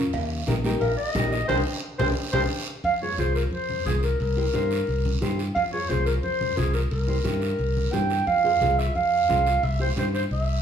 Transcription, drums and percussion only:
0.13 cowbell loud
0.13 high conga soft
0.13 long guiro medium
0.47 high conga medium
0.47 short guiro medium
0.64 short guiro medium
0.81 cowbell medium
0.81 high conga soft
0.81 long guiro medium
1.15 high conga medium
1.15 low timbale medium
1.15 short guiro medium
1.32 short guiro medium
1.49 high conga medium
1.49 high timbale loud
1.49 long guiro loud
1.99 high conga loud
1.99 high timbale loud
1.99 long guiro loud
2.33 high conga loud
2.33 high timbale loud
2.33 long guiro loud
2.84 long guiro medium
3.18 high conga medium
3.18 short guiro medium
3.35 short guiro medium
3.53 long guiro medium
3.70 high conga medium
3.86 high conga medium
3.86 short guiro medium
4.03 short guiro medium
4.20 long guiro medium
4.54 high conga medium
4.54 short guiro medium
4.71 short guiro medium
4.87 long guiro medium
5.06 high conga medium
5.22 high conga medium
5.22 short guiro medium
5.39 short guiro medium
5.56 long guiro medium
5.90 high conga medium
5.90 short guiro medium
6.07 short guiro medium
6.23 long guiro medium
6.41 high conga medium
6.57 high conga medium
6.57 short guiro medium
6.74 short guiro medium
6.91 long guiro medium
7.25 high conga medium
7.25 short guiro medium
7.42 short guiro medium
7.59 long guiro medium
7.77 high conga medium
7.93 high conga medium
7.93 short guiro medium
8.10 short guiro medium
8.27 long guiro medium
8.62 high conga medium
8.62 short guiro medium
8.79 short guiro medium
8.96 long guiro medium
9.29 high conga medium
9.29 short guiro medium
9.47 short guiro medium
9.64 long guiro medium
9.97 high conga medium
9.97 short guiro medium
10.15 short guiro medium
10.31 long guiro medium

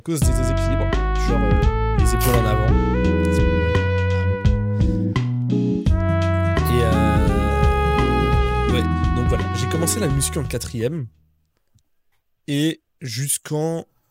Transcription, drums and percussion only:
0.22 kick medium
0.22 closed hi-hat medium
0.57 closed hi-hat medium
0.93 cross-stick loud
0.93 closed hi-hat medium
1.15 closed hi-hat soft
1.28 closed hi-hat medium
1.51 kick medium
1.63 kick medium
1.63 closed hi-hat medium
1.98 kick medium
1.98 closed hi-hat medium
2.34 cross-stick loud
2.34 closed hi-hat medium
2.68 kick medium
2.68 open hi-hat soft
3.04 closed hi-hat medium
3.39 kick medium
3.39 closed hi-hat medium
3.75 cross-stick loud
3.75 closed hi-hat loud
3.98 closed hi-hat soft
4.10 closed hi-hat medium
4.45 kick medium
4.45 closed hi-hat medium
4.80 kick medium
4.80 closed hi-hat medium
5.16 cross-stick loud
5.16 closed hi-hat medium
5.50 open hi-hat soft
5.86 kick medium
5.86 closed hi-hat medium
5.86 shaker medium
6.09 high conga medium
6.09 shaker soft
6.22 closed hi-hat medium
6.22 shaker soft
6.44 high conga soft
6.44 shaker soft
6.56 cross-stick loud
6.56 closed hi-hat medium
6.56 low conga medium
6.56 shaker medium
6.80 closed hi-hat medium
6.80 shaker soft
6.92 closed hi-hat medium
6.92 low conga medium
6.92 shaker soft
7.16 kick loud
7.16 shaker soft
7.27 kick medium
7.27 closed hi-hat medium
7.27 shaker medium
7.51 shaker soft
7.63 kick medium
7.63 closed hi-hat medium
7.63 shaker soft
7.85 high conga medium
7.85 shaker soft
7.98 cross-stick loud
7.98 closed hi-hat medium
7.98 shaker medium
8.20 high conga medium
8.20 shaker soft
8.32 kick medium
8.32 open hi-hat soft
8.32 low conga medium
8.32 shaker soft
8.56 shaker soft
8.68 closed hi-hat medium
8.68 shaker medium
8.91 high conga medium
8.91 shaker soft
9.03 kick medium
9.03 closed hi-hat medium
9.03 shaker soft
9.26 kick medium
9.26 high conga soft
9.26 shaker soft
9.38 cross-stick loud
9.38 closed hi-hat loud
9.38 low conga medium
9.38 shaker medium
9.62 closed hi-hat medium
9.62 shaker soft
9.74 closed hi-hat medium
9.74 low conga medium
9.74 shaker soft
9.98 shaker soft
10.09 kick medium
10.09 closed hi-hat medium
10.09 shaker medium
10.33 shaker soft
10.45 kick medium
10.45 closed hi-hat medium
10.45 high conga soft
10.45 shaker soft
10.68 high conga medium
10.68 shaker soft
10.80 cross-stick loud
10.80 closed hi-hat medium
10.80 shaker medium
11.03 high conga medium
11.03 shaker soft
11.15 closed hi-hat medium
11.15 low conga medium
11.15 shaker soft
11.39 shaker soft

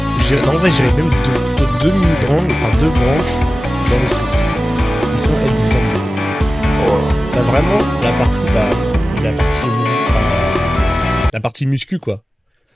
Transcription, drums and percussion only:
0.20 kick medium
0.20 closed hi-hat medium
0.43 snare loud
0.43 closed hi-hat medium
0.66 closed hi-hat medium
0.89 kick loud
0.89 closed hi-hat medium
1.12 kick medium
1.12 closed hi-hat medium
1.35 snare medium
1.35 closed hi-hat medium
1.58 kick medium
1.58 closed hi-hat medium
1.81 closed hi-hat medium
2.04 kick medium
2.04 closed hi-hat medium
2.27 snare soft
2.27 closed hi-hat medium
2.38 snare medium
2.50 snare medium
2.50 closed hi-hat medium
2.62 snare medium
2.73 kick loud
2.73 closed hi-hat medium
2.73 crash medium
2.96 kick medium
2.96 closed hi-hat medium
3.19 snare medium
3.19 closed hi-hat medium
3.42 kick medium
3.42 closed hi-hat medium
3.65 closed hi-hat medium
3.88 kick medium
3.88 closed hi-hat medium
4.11 snare loud
4.11 closed hi-hat medium
4.34 kick loud
4.34 closed hi-hat medium
4.57 closed hi-hat medium
4.79 kick medium
4.79 closed hi-hat medium
5.02 snare loud
5.02 closed hi-hat medium
5.25 kick medium
5.25 closed hi-hat medium
5.48 closed hi-hat medium
5.72 kick medium
5.72 closed hi-hat medium
5.95 snare loud
5.95 closed hi-hat medium
6.18 closed hi-hat medium
6.41 kick medium
6.41 closed hi-hat medium
6.64 kick medium
6.64 closed hi-hat medium
6.88 snare medium
6.88 closed hi-hat medium
7.10 kick medium
7.10 closed hi-hat soft
7.33 closed hi-hat medium
7.56 kick medium
7.56 closed hi-hat medium
7.80 snare loud
7.80 closed hi-hat medium
8.03 closed hi-hat medium
8.26 kick loud
8.26 closed hi-hat medium
8.49 kick medium
8.49 closed hi-hat medium
8.71 snare loud
8.71 closed hi-hat medium
8.94 kick medium
8.94 closed hi-hat medium
9.17 closed hi-hat medium
9.40 kick medium
9.40 closed hi-hat medium
10.09 kick loud
10.09 crash loud
10.09 crash medium
10.32 crash medium
10.55 snare loud
10.55 crash medium
10.78 kick medium
10.78 crash medium
11.01 crash medium
11.24 kick medium
11.24 crash medium

